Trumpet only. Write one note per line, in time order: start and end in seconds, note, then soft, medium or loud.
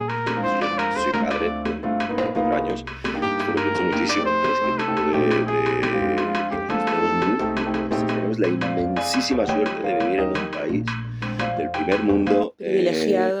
0.00 0.10 G#4 loud
0.09 0.42 A#4 medium
0.43 0.60 C5 loud
0.62 0.80 D5 loud
0.78 0.98 A#4 medium
0.96 1.13 C5 loud
1.13 1.21 A#4 medium
1.30 1.63 D5 loud
3.22 3.55 G4 loud
3.57 4.06 A#4 loud
4.09 4.25 D5 loud
4.26 4.80 C5 loud
4.78 5.14 A4 medium
5.13 5.46 G4 medium
5.47 5.80 G#4 medium
5.82 6.15 G4 medium
6.16 6.49 F4 medium
6.51 6.71 G4 medium
6.69 7.91 A4 loud